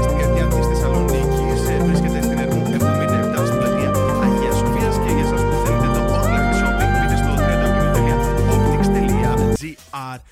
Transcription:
Already playing: A#1 D3 F3 A#3 F4 G4 C5 G5
0.09 D3, shaker
0.23 A#2, shaker
0.37 A#2, shaker
0.51 A#2 A#4, percussion blips, shaker
0.66 shaker
0.80 A#2, shaker
0.94 F3 A4, shaker
1.08 D3 G4, shaker
1.23 D3, shaker
1.37 shaker
1.51 A#2, percussion blips, shaker
1.65 A#2, shaker
1.80 F3, shaker
1.94 D3
2.08 shaker
2.23 A#3, shaker
2.37 A#3, shaker
2.51 A#2, percussion blips, shaker
2.66 A3, shaker
2.80 G1 G2 G3 D#5, shaker
2.94 shaker
3.09 G2, shaker
3.23 D3, shaker
3.37 A#2 D5, shaker
3.51 C3, shaker
3.66 percussion blips, shaker
3.80 G2, shaker
3.94 G2 C5, shaker
4.08 D3, shaker
4.23 G3 A#4
4.37 shaker
4.51 G2, shaker
4.66 C3, percussion blips, shaker
4.80 G2 A4, shaker
4.94 G2, shaker
5.09 G2 A#4, shaker
5.23 shaker
5.37 G2, shaker
5.51 D3, shaker
5.66 A#2 D5, percussion blips, shaker
5.80 C3, shaker
5.94 shaker
6.08 G2, shaker
6.23 G2 F5, shaker
6.37 D3, shaker
6.51 G3
6.66 percussion blips, shaker
6.80 G2 G5, shaker
6.94 C3, shaker
7.09 G2, shaker
7.23 G2, shaker
7.37 G2 D5, shaker
7.52 shaker
7.66 G2, percussion blips, shaker
7.80 D3, shaker
7.94 A#2 A#4, shaker
8.09 C3, shaker
8.23 shaker
8.37 G2, shaker
8.51 G2 A4, shaker
8.66 D3, percussion blips, shaker
8.80 G3 G4
8.95 shaker
9.09 G2 A4, shaker
9.23 C3, shaker
9.37 G2, shaker
9.51 G2, shaker

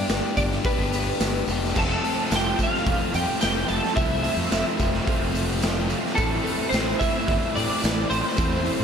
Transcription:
Already playing: D4 D5
0.09 G1 B3 D4 G4, snare, open hi-hat, tambourine
0.35 G1 B3 D4 G4 D5, kick, open hi-hat, tambourine
0.52 snare
0.64 B3 D4 G4 B4, kick, open hi-hat, tambourine
0.78 G1
0.92 B3 D4 G4, open hi-hat, tambourine
1.20 G1 B3 D4 G4, snare, open hi-hat, tambourine
1.47 F1 B3 D4 G4, open hi-hat, tambourine
1.64 snare
1.74 F1 F2 C3 F3 A3 C4 F4, kick, crash, tambourine
1.79 A4 A5
2.02 F2 C3 F3 A3 C4 F4, open hi-hat, tambourine
2.30 F1 F2 C3 F3 A3 C4 F4, snare, open hi-hat, tambourine
2.35 G4 G5
2.58 F2 C3 F3 A3 C4 F4, kick, open hi-hat, tambourine
2.62 F4 F5
2.74 snare
2.85 E1 F2 C3 F3 A3 C4 F4, kick, open hi-hat
3.12 F2 C3 F3 A3 C4 F4 G5, open hi-hat, tambourine
3.18 G4
3.40 F1 F2 C3 F3 A3 C4 F4 G4 G5, snare, open hi-hat, tambourine
3.67 F1 F2 C3 F3 A3 C4 F4 A5, open hi-hat, tambourine
3.71 A4
3.84 snare
3.94 C2 F2 C3 F3 A3 C4 F4 E5, kick, open hi-hat, tambourine
3.99 E4
4.23 F2 C3 F3 A3 C4 E4 F4 E5, open hi-hat, tambourine
4.37 F2
4.50 F1 F2 C3 F3 A3 C4 F4, snare, open hi-hat, tambourine
4.78 F1 F2 C3 F3 A3 C4 F4, kick, open hi-hat, tambourine
4.94 snare
5.05 F2 C3 F3 A3 C4 F4, kick, open hi-hat
5.20 F1
5.32 F2 C3 F3 A3 C4 F4, open hi-hat, tambourine
5.60 F2 C3 F3 A3 C4 F4, snare, open hi-hat, tambourine
5.88 F2 C3 F3 A3 C4 F4, open hi-hat, tambourine
6.05 snare
6.15 A1 A2 E3 A3 C4 E4 A4, kick, open hi-hat, tambourine
6.43 A2 E3 A3 C4 E4, open hi-hat, tambourine
6.69 A1 A2 E3 A3 C4 E4 C5, tambourine
6.74 snare, open hi-hat
6.99 A2 E3 A3 C4 E4 E5, kick, open hi-hat, tambourine
7.26 G1 A2 E3 A3 C4 E4, kick, open hi-hat
7.55 A2 E3 A3 C4 D4 E4 D5, open hi-hat, tambourine
7.81 A1 A2 E3 A3 C4 E4, open hi-hat, tambourine
7.85 snare
8.10 A1 A2 E3 A3 C4 E4 C5, open hi-hat, tambourine
8.27 snare
8.36 E2 A2 E3 A3 C4 E4, kick, open hi-hat, tambourine
8.62 A2 E3 A3 C4 E4, open hi-hat, tambourine
8.80 A2

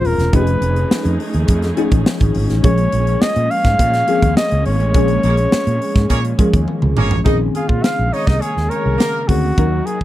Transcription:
Already playing: C#3 F3 G#3 A#3 C4 C#4 F4 G#4
0.04 D#1 A#4, open hi-hat
0.18 E1, snare, closed hi-hat
0.33 F1 F3 A3 C#4 D#4 G4 G#4 B4, kick, closed hi-hat
0.41 G#4
0.47 closed hi-hat
0.61 F1, closed hi-hat
0.76 closed hi-hat
0.91 muted fretless electric bass stroke, snare
1.05 F2, closed hi-hat
1.20 open hi-hat
1.34 D#2, closed hi-hat
1.48 F2, kick, closed hi-hat
1.62 snare, closed hi-hat
1.77 F3 A3 C#4 D#4 G#4, closed hi-hat
1.91 A1, kick, closed hi-hat
2.06 snare
2.20 G#1, kick, closed hi-hat
2.34 G#1, open hi-hat
2.49 A1, snare, closed hi-hat
2.63 A#1 F3 G#3 A#3 C#4 G#4 C#5, kick, closed hi-hat
2.78 closed hi-hat
2.92 A#1, closed hi-hat
3.07 closed hi-hat
3.22 D#5, snare
3.36 A#2, closed hi-hat
3.51 F5, open hi-hat
3.64 G#2, kick, snare, closed hi-hat
3.79 A#2, kick, closed hi-hat
3.94 snare, closed hi-hat
4.07 F3 G#3 A#3 C4 G#4, closed hi-hat
4.15 C#4
4.22 D#2, kick, closed hi-hat
4.37 D#5, snare
4.51 C#2, closed hi-hat
4.66 G#1 C#5, open hi-hat
4.80 A1, closed hi-hat
4.94 A#1 F3 G#3 A#3 C#4 G#4, kick, closed hi-hat
5.08 closed hi-hat
5.23 A#1 A#3 C#4 G#4 C#5, closed hi-hat
5.37 closed hi-hat
5.52 muted fretless electric bass stroke, snare
5.67 A#2, closed hi-hat
5.82 open hi-hat
5.96 G#2, kick, snare, closed hi-hat
6.10 A#2 A#3 C#4 G#4 C#5, kick, closed hi-hat
6.25 closed hi-hat
6.38 F3 G#3 A#3 C#4 G#4, kick, closed hi-hat
6.54 D#2, kick, closed hi-hat
6.68 high tom
6.82 C#2, mid tom
6.97 G#1 A#3 C#4 G#4 C#5, mid tom
7.11 A1, floor tom
7.24 A#1 C#3 D#3 G#3 A#3 C4 C#4 D#4 G#4 D#5, kick, closed hi-hat
7.55 F4 G#4 F5, closed hi-hat
7.68 A#2 F4, kick
7.84 F4 F5, snare, closed hi-hat
7.99 A#1
8.13 D#4 C#5 D#5, open hi-hat
8.27 C2 D#5, kick, snare
8.41 C#4 G#4 C#5, closed hi-hat
8.57 D#2, snare
8.69 C#4 A#4 C#5, closed hi-hat
8.86 C2
8.98 A#3 A#4, snare, closed hi-hat
9.28 D2 D#3 A#3 C4 C#4 F#4 G#4, kick, open hi-hat
9.57 D#2 D#3 F#3 A#3 C#4 D#4 F#4 A#4, kick, closed hi-hat
9.86 G#4, closed hi-hat
10.01 kick

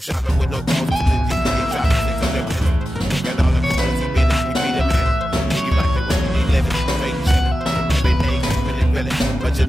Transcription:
0.29 E1 E2 B2, kick, closed hi-hat
0.53 muted upright bass stroke, closed hi-hat
0.67 G#1 E2 C#3 E3 G#3 B3 E4, snare, closed hi-hat
0.91 A1 E2 B2 B3 E4 G#5, closed hi-hat
1.06 G#1 E2 B2, kick, closed hi-hat
1.30 E5, muted upright bass stroke, closed hi-hat
1.45 G#1 E2 C#3 E3 G#3 B3 E4 E5, snare, closed hi-hat
1.68 E2 B2 B3 E4 F#5, muted upright bass stroke, closed hi-hat
1.84 A1 A2 E3 E5, kick, closed hi-hat
2.08 muted upright bass stroke, closed hi-hat
2.22 C#2 A2 E3 F#3 A3 C#4 E4, snare, closed hi-hat
2.46 A2 E3 C#4 E4, closed hi-hat
2.61 E2 A2 E3 G#3, kick, closed hi-hat
2.85 muted upright bass stroke, closed hi-hat
2.99 F#1 F#2 A2 F#3, snare
3.24 A2 E3, muted upright bass stroke, snare
3.38 E1 E2 B2, kick, open hi-hat
3.63 C#5, muted upright bass stroke
3.77 B1 E2 C#3 E3 G#3 B3 E4 B4, snare, open hi-hat
4.01 C#2 E2 C#3
4.16 C#2 E2 B2 E5, kick, open hi-hat
4.40 muted upright bass stroke
4.55 B1 E2 C#3 E3 G#3 B3 E4 F#5, snare, open hi-hat
4.79 B1 E2 C#3 B3 E4 E5, kick
4.93 A1 A2 E3 E5, kick, open hi-hat
5.18 muted upright bass stroke
5.32 C#2 A2 E3 F#3 A3 C#4 E4, snare
5.56 A2 F#3 C#4 E4 C#5, muted upright bass stroke
5.71 F#1 E2 A2 E3 C#5, kick, open hi-hat
5.95 A1 B4
6.09 D#2 A2 E3 F#3 A3 C#4 E4 C#5, snare
6.34 A2 F#3 C#4 E4, muted upright bass stroke, kick
6.49 E1 E2 B2, kick, open hi-hat
6.73 B4, muted upright bass stroke
6.88 B1 E2 C#3 E3 G#3 B3 E4, snare, open hi-hat
7.12 C#2 E2 C#3 B3 E4
7.26 C#2 E2 B2 F#5, kick, open hi-hat
7.51 E5
7.65 B1 E2 C#3 E3 G#3 B3 E4 E5, snare, open hi-hat
7.89 B1 E2 C#3 B3 E4 C#5, kick
8.04 E1 E2 B2 B4, kick, open hi-hat
8.28 C#5, muted upright bass stroke
8.42 G#1 E2 C#3 E3 G#3 B3 E4 B4, snare, open hi-hat
8.67 E2 C#3 B3 E4
8.82 C#2 E2 F#2 B2, kick, open hi-hat
9.06 E1
9.20 G#1 E2 G#2 C#3, snare, open hi-hat
9.44 E2 C#3, muted upright bass stroke, kick
9.59 A1 A2 E3, kick, open hi-hat

